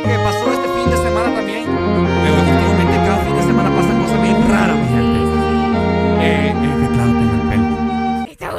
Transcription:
<<
  \new Staff \with { instrumentName = "Violin" } { \time 4/4 \key aes \mixolydian \tempo 4 = 148 ees''4 des''4 c''4 bes'4 | \key ees \mixolydian r4 g''4 f''4 f''4 | r4 g''4 f''4 f''4 | r4 g''4 f''4. aes''8 |
g''2. g''4 | }
  \new Staff \with { instrumentName = "Violin" } { \time 4/4 \key aes \mixolydian aes'4 f'2 ees'4 | \key ees \mixolydian f'4 bes'2 aes'4 | f'2 bes'4 aes'4 | g'2 bes'4 aes'4 |
g'2.~ g'8 r8 | }
  \new Staff \with { instrumentName = "Viola" } { \clef bass \time 4/4 \key aes \mixolydian r4 c'8. r4 r16 c'8. r16 | \key ees \mixolydian c16 f16 aes16 f16 c16 f16 aes16 f16 c16 f16 aes16 f16 c16 f16 aes16 f16 | des16 f16 bes16 f16 des16 f16 bes16 f16 d16 f16 aes16 b16 aes16 f16 d16 f16 | bes4 bes4 aes2 |
bes2.~ bes8 r8 | }
  \new Staff \with { instrumentName = "Cello" } { \clef bass \time 4/4 \key aes \mixolydian aes,4 r4 ees,4 r4 | \key ees \mixolydian f,1 | des,2 d,2 | ees,2 f,2 |
ees,2.~ ees,8 r8 | }
>>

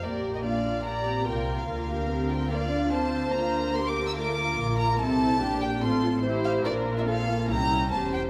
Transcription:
<<
  \new Staff \with { instrumentName = "Violin section" } { \time 4/4 \key bes \major \tempo 4 = 145 d''8. ees''16 f''4 bes''4 g''8. f''16~ | f''4. g''8 f''4 a''4 | \key bes \lydian bes''4 c'''16 d'''8 e'''16 d'''4. bes''8 | a''4. g''8 c'''4 r8 f''8 |
d''8. e''16 f''4 bes''4 a''8 g''8 | }
  \new Staff \with { instrumentName = "Violin section" } { \time 4/4 \key bes \major bes'4 d''4 d''4 bes'4 | bes'2 d''4 c''4~ | \key bes \lydian c''4 bes'2. | a'4 g'4 a'4 c''4 |
bes'4 a'4 g'4 c''4 | }
  \new Staff \with { instrumentName = "Viola section" } { \time 4/4 \key bes \major << { g'4 f'8 f'8 g'4 f'4 | f'8 g'8 g'8 f'2~ f'8 | \key bes \lydian f'4 g'4 f'2 | e'8 e'8 g'8 g'8 f'8 f'8 g'4 |
f'2 e'8 e'8 g'4 | } \\ { bes4 d'4 d'8 c'8 bes4 | bes4 c'4 bes8 d'8 c'4 | bes2 a8 bes4. | c'4 d'4 c'4 e'4 |
d'4 c'8 bes8 des'2 | } >> }
  \new Staff \with { instrumentName = "Cello section" } { \clef bass \time 4/4 \key bes \major bes,2. c4 | d1 | \key bes \lydian d2. bes,4 | c4 bes,4 a,2 |
bes,2 c,4 e,4 | }
  \new Staff \with { instrumentName = "Double bass section" } { \clef bass \time 4/4 \key bes \major bes,,2. c,4 | d,1 | \key bes \lydian d,2. bes,,4 | c,4 bes,,4 a,,2 |
bes,,2 c,4 e,,4 | }
>>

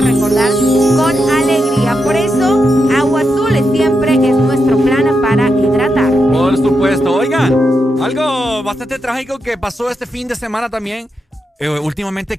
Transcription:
<<
  \new Staff \with { instrumentName = "Handpan" } { \time 6/8 \tempo 4. = 64 aes8 aes'8 c'16 aes'8 des'16 aes'16 des'16 aes'8 | aes8 aes'8 c'16 aes'8 des'16 aes'16 des'16 aes'8 | aes8 aes'8 c'16 aes'8 des'16 aes'16 des'16 aes'8 | aes8 aes'8 c'16 aes'8 des'16 aes'16 des'16 aes'8 |
r2. | r2. | }
  \new Staff \with { instrumentName = "Handpan" } { \clef bass \time 6/8 c4. c8 r4 | c4. c8 r4 | c4. c8 r4 | c4. c8 r4 |
<c c' e' g' c''>2.~ | <c c' e' g' c''>2. | }
>>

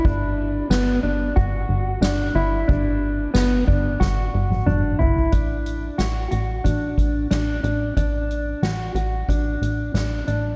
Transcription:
<<
  \new Staff \with { instrumentName = "Clean electric guitar" } { \time 4/4 \key d \mixolydian \tempo 4 = 91 d'4 b8 d'8 fis'4 d'8 e'8 | d'4 b8 d'8 fis'4 d'8 e'8 | d'4 fis'8 fis'8 d'4 d'8 d'8 | d'4 fis'8 fis'8 d'4 d'8 d'8 | }
  \new Staff \with { instrumentName = "Analog synth bass" } { \clef bass \time 4/4 \key d \mixolydian g,,4 g,,8 g,,8 g,,8 g,,8 g,,8 g,,8 | g,,4 g,,8 g,,8 g,,8 g,,8 g,,8 g,,8 | a,,4 a,,8 a,,8 a,,8 a,,8 a,,8 a,,8 | a,,4 a,,8 a,,8 a,,8 a,,8 a,,8 a,,8 | }
  \new DrumStaff \with { instrumentName = "Drums" } \drummode { \time 4/4 <bd cymr>4 <cymr sn tamb>4 <bd cymr>4 <cymr sn tamb>4 | <bd cymr>4 <cymr sn tamb>8 bd8 <bd sn>8. tommh16 toml8 tomfh16 tomfh16 | <hh bd>8 hh8 <hh sn>8 hh8 <hh bd>8 <hh bd>8 <hh sn>8 hh8 | <hh bd>8 hh8 <hh sn>8 hh8 <hh bd>8 hh8 <hh sn>8 hh8 | }
>>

